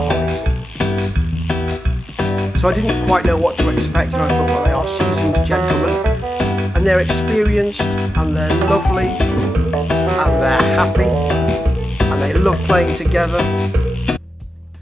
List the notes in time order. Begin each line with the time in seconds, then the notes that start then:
Already playing: E2 D3
0.10 E3 B3 E4 G4, bombo rim, high conga, high timbale, short guiro
0.28 high timbale, short guiro
0.46 B1, bombo low, high timbale, long guiro
0.80 G2 B3 E4 G4, bombo rim, high conga, high timbale, low timbale, short guiro
0.98 high timbale, short guiro
1.15 E2, bombo low, high timbale, long guiro
1.32 high conga
1.50 B3 E4 G4, bombo rim, high conga, high timbale, short guiro
1.68 high timbale, short guiro
1.85 B1, bombo low, high timbale, long guiro
2.19 G2 B3 E4 G4, bombo rim, high conga, high timbale, short guiro
2.38 high timbale, short guiro
2.55 B1, bombo low, high conga, high timbale, long guiro
2.72 bombo rim
2.89 B3 D#4 F#4, bombo rim, high timbale, short guiro
3.07 low conga, high timbale, short guiro
3.24 F#2, bombo low, low conga, high timbale, long guiro
3.58 B1 B3 D#4 F#4, bombo low, bombo rim, low conga, high timbale, low timbale, short guiro
3.77 D#2, low conga, high timbale, short guiro
3.95 E2, bombo low, high timbale, long guiro
4.13 C4
4.29 B3 E4 G4, bombo rim, high conga, high timbale, short guiro
4.48 B3, high timbale, short guiro
4.65 B1 E3, bombo low, high timbale, long guiro
4.82 G3
4.99 G2 F#3 B3 E4 G4, bombo rim, high conga, high timbale, low timbale, short guiro
5.16 E3, high timbale, short guiro
5.32 E2 E3, bombo low, high timbale, long guiro
5.51 F#3
5.70 B3 E4 G4, bombo rim, high conga, high timbale, short guiro
5.86 G3, high timbale, short guiro
6.04 B1 A3, bombo low, high timbale, long guiro
6.22 B3
6.40 G2 B3 E4 G4, bombo rim, high conga, high timbale, low timbale, short guiro
6.58 high timbale, short guiro
6.75 E2, bombo low, high timbale, long guiro
7.09 B3 E4 G4, bombo rim, high conga, high timbale, short guiro
7.28 high timbale, short guiro
7.45 B1, bombo low, high timbale, long guiro
7.79 G2 B3 E4 G4, bombo rim, high conga, high timbale, short guiro
7.98 high timbale, short guiro
8.15 E2, bombo low, high timbale, long guiro
8.33 high conga
8.50 B3 E4 G4, bombo rim, high conga, high timbale, short guiro
8.61 high timbale
8.68 A5, high conga, short guiro
8.73 high timbale
8.85 B1 G5, bombo low, high conga, long guiro
8.94 F#5, low timbale
9.02 low conga
9.08 low timbale
9.19 G2 B3 E4 G4 E5, bombo low, bombo rim, low conga, short guiro
9.29 D5, low timbale
9.37 low conga, short guiro
9.43 low timbale
9.55 E2, bombo low, cowbell, long guiro
9.73 D3, bombo rim
9.90 E3 B3 E4 G4, bombo rim, cowbell, high conga, short guiro
10.08 F#3, short guiro
10.25 B1 E3, bombo low, cowbell, long guiro
10.59 G2 B3 E4 G4, bombo rim, cowbell, high conga, low timbale, short guiro
10.78 short guiro
10.95 E2 B2, bombo low, cowbell, long guiro
11.12 D3, high conga
11.30 E3 B3 E4 G4, bombo rim, cowbell, high conga, short guiro
11.48 low conga, short guiro
11.65 B1, bombo low, cowbell, long guiro
12.00 G2 B3 E4 G4, bombo low, bombo rim, cowbell, high conga, low conga, short guiro
12.18 short guiro
12.35 E2, bombo low, cowbell, long guiro
12.52 bombo rim, high conga
12.69 B3 E4 G4, bombo rim, cowbell, high conga, short guiro
12.87 short guiro
13.05 B1, bombo low, cowbell, long guiro
13.39 G2 B3 E4 G4, bombo rim, cowbell, high conga, short guiro
13.58 short guiro
13.74 B1, bombo low, cowbell, long guiro
14.08 B3 D#4 F#4, bombo rim, cowbell, high conga, short guiro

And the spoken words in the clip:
Hollies. So I didn't quite know what to expect, and I thought, well, they are seasoned gentlemen, and they're experienced, and they're lovely, and they're happy, and they love playing together.